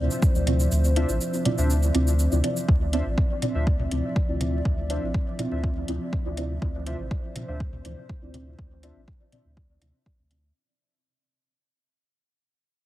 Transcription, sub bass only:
0.35 0.68 D2 medium
0.72 1.05 D2 loud
1.09 1.18 A1 medium
1.58 1.91 D2 medium
1.95 2.28 D2 medium
2.32 2.41 D2 medium
2.69 3.02 D2 medium
3.06 3.15 A1 medium
3.55 3.87 D2 medium
3.91 4.01 D2 medium
4.29 4.61 D2 medium
4.65 4.98 D2 loud
5.03 5.12 A1 medium
5.52 5.84 D2 medium
5.88 5.98 D2 medium
6.25 6.58 D2 medium
6.62 6.95 D2 loud
6.99 7.09 A1 medium
7.48 7.81 D2 medium
7.85 7.95 D2 medium
8.22 8.55 D2 medium
8.59 8.92 D2 loud
8.96 9.05 A1 medium
9.45 9.78 D2 medium
9.81 9.92 D2 medium
10.19 10.51 D2 medium

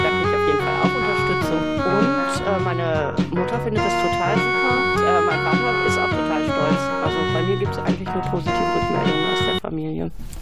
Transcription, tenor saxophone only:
0.00 0.26 F#4 loud
0.24 0.61 G#4 loud
0.59 1.44 F#4 loud
1.42 1.80 D#4 loud
1.78 2.39 C#4 loud
2.37 2.95 F#4 medium
3.78 4.38 F4 loud
4.36 4.98 F#4 loud
4.96 5.31 G#4 loud
5.31 6.14 F#4 loud
6.13 6.50 D#4 loud
6.48 7.08 C#4 loud
7.07 7.65 F#4 loud
8.47 9.06 F4 loud
9.05 9.59 F#4 loud

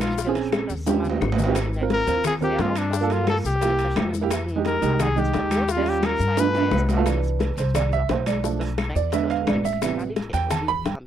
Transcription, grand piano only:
0.27 0.69 C4 medium
0.27 0.70 C#4 medium
0.27 0.70 G#4 medium
0.87 1.29 C#4 medium
0.87 1.30 F4 medium
0.87 1.30 G4 loud
1.46 1.55 C#4 medium
1.46 1.56 F4 medium
1.46 1.56 G4 loud
1.81 1.99 C4 medium
1.81 2.00 F4 medium
1.81 2.00 A#4 medium
2.07 2.31 C4 medium
2.07 2.32 F4 medium
2.07 2.32 A#4 medium
2.41 2.83 C4 medium
2.41 2.84 F4 medium
2.41 2.84 A#4 medium
3.01 3.44 A#3 medium
3.01 3.44 F4 medium
3.01 3.45 A4 loud
3.61 4.04 A#3 medium
3.61 4.04 E4 medium
3.61 4.05 G4 medium
4.21 4.30 A#3 medium
4.21 4.31 E4 medium
4.21 4.31 G4 loud
4.56 4.74 G#3 medium
4.56 4.75 D#4 medium
4.56 4.75 G4 medium
4.82 5.06 G#3 medium
4.82 5.06 D#4 medium
4.82 5.07 G4 medium
5.16 5.59 G#3 medium
5.16 5.59 D#4 medium
5.16 5.59 G4 medium
5.77 6.19 G3 medium
5.77 6.19 C#4 medium
5.77 6.20 F4 medium
6.37 6.79 A3 medium
6.37 6.80 B3 medium
6.37 6.80 F4 medium
6.97 7.06 A3 medium
6.97 7.05 B3 medium
6.97 7.07 F4 loud
7.06 7.55 E3 medium
7.06 7.55 B3 soft
7.06 7.56 D4 medium
7.58 7.75 C5 medium
7.75 7.92 D5 medium
7.93 8.09 E5 loud
8.10 8.26 C5 medium
8.27 8.59 D5 medium
8.44 8.67 F3 soft
8.44 8.67 A3 soft
8.44 8.67 D4 medium
8.96 9.13 D5 medium
9.13 9.62 D3 medium
9.13 9.62 G#3 medium
9.13 9.63 B3 medium
9.13 9.30 E5 medium
9.30 9.47 F5 loud
9.48 9.65 D5 medium
9.65 9.97 E5 medium
9.82 10.05 C3 medium
9.82 10.05 G3 soft
9.82 10.06 B3 medium
10.34 10.51 G5 loud
10.51 10.68 A5 medium
10.68 10.85 B5 loud
10.86 10.95 G5 medium

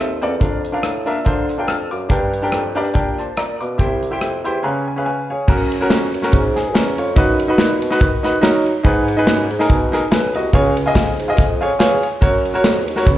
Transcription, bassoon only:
0.00 0.19 D#2 medium
0.22 0.38 E2 medium
0.41 0.77 F2 medium
0.83 1.04 A2 medium
1.07 1.23 A#2 medium
1.26 1.70 D3 medium
1.68 1.88 F2 medium
1.92 2.08 F#2 medium
2.10 2.46 G2 loud
2.53 2.73 F2 medium
2.77 2.92 G2 medium
2.95 3.31 A#2 medium
3.38 3.58 A#2 medium
3.61 3.77 B2 medium
3.79 4.15 C2 medium
4.22 4.42 F2 medium
4.46 4.61 E2 medium
5.48 5.84 F#2 loud
5.91 6.11 F2 medium
6.14 6.30 F#2 medium
6.33 6.76 G#2 loud
6.74 6.95 E2 loud
6.98 7.14 F2 medium
7.16 7.52 F#2 loud
7.58 7.79 A#2 loud
7.82 7.98 B2 medium
8.01 8.37 D#3 medium
8.43 8.79 F#3 loud
8.85 9.21 G#2 loud
9.27 9.47 F#2 loud
9.50 9.71 G#2 medium
9.70 10.05 B2 medium
10.11 10.31 B1 loud
10.35 10.51 C2 loud
10.53 10.89 C#2 loud
10.95 11.16 F2 loud
11.19 11.40 G#2 medium
11.38 11.74 F2 loud
11.80 12.00 E2 loud
12.22 12.58 F#2 loud
12.64 12.89 F2 loud
12.87 13.08 D#2 medium
13.07 13.18 C#2 loud

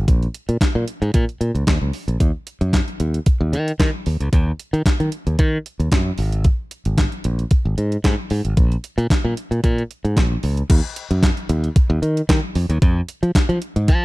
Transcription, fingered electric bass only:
0.08 0.26 A#1 loud
0.49 0.57 A#2 medium
0.61 muted fingered electric bass stroke soft
0.75 0.84 A#2 loud
1.02 1.10 G#2 loud
1.14 1.24 A#2 loud
1.41 1.50 A#2 medium
1.55 1.63 C#2 medium
1.67 1.77 D#2 medium
1.81 1.90 C#2 medium
2.08 2.16 A#1 medium
2.20 2.30 D#2 medium
2.61 2.79 F#2 medium
3.00 3.18 D#2 medium
3.41 3.54 D#2 medium
3.53 3.71 D#3 medium
3.80 3.89 D#3 loud
4.07 4.16 D#2 medium
4.20 4.29 C#2 medium
4.33 4.51 D#2 loud
4.73 4.82 D#3 medium
4.86 muted fingered electric bass stroke soft
5.00 5.08 D#3 medium
5.27 5.35 D#2 loud
5.39 5.57 D#3 loud
5.79 5.88 D#2 medium
5.92 6.10 F#2 loud
6.19 6.46 G#1 loud
6.86 7.04 G#1 medium
7.25 7.43 A#1 loud
7.65 7.74 G#1 medium
7.78 7.96 G#2 loud
8.04 8.14 G#2 loud
8.31 8.40 G#2 loud
8.45 8.53 G#1 medium
8.57 8.75 A#1 loud
8.98 9.06 A#2 loud
9.10 muted fingered electric bass stroke soft
9.25 9.33 A#2 loud
9.51 9.60 A#2 medium
9.64 9.82 A#2 loud
10.04 10.18 G#2 medium
10.17 10.35 A#1 loud
10.44 10.62 C#2 medium
10.70 10.79 D#2 loud
11.11 11.29 F#2 medium
11.49 11.68 D#2 loud
11.90 11.98 D#2 loud
12.02 12.21 D#3 loud
12.29 12.39 D#3 loud
12.55 12.65 F2 loud
12.69 12.78 D#2 loud
12.82 13.00 F2 loud
13.23 13.31 F3 medium
13.35 muted fingered electric bass stroke soft
13.49 13.58 F3 loud
13.76 13.90 G#2 loud
13.88 14.04 F3 loud

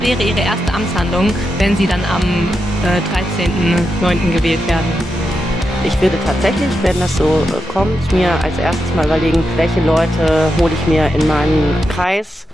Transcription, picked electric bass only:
0.04 0.44 F1 medium
0.67 0.87 F2 loud
0.98 1.18 F1 medium
1.26 1.47 F1 medium
1.60 1.80 F1 medium
1.92 2.11 G#1 loud
2.22 2.42 G#1 medium
2.52 2.92 G#1 loud
3.15 3.35 G#2 loud
3.46 3.65 G#1 loud
3.76 3.96 G#1 medium
4.06 4.26 G#1 medium
4.38 4.58 A#1 loud
4.69 4.89 A#1 medium
4.99 5.39 D2 medium
5.62 5.82 C2 loud
5.93 6.13 C2 medium
6.25 6.45 C2 medium
6.56 6.75 E2 medium
6.86 7.15 F1 medium
7.17 7.46 F1 loud
7.48 muted picked electric bass stroke soft
7.78 8.07 F1 medium
8.10 8.39 D#2 loud
8.41 8.99 F1 loud
9.04 10.23 A#1 medium
10.28 10.56 G#1 loud
10.59 10.87 F1 loud
10.89 11.18 F1 medium
11.22 11.79 A#1 loud
11.83 12.04 F1 medium

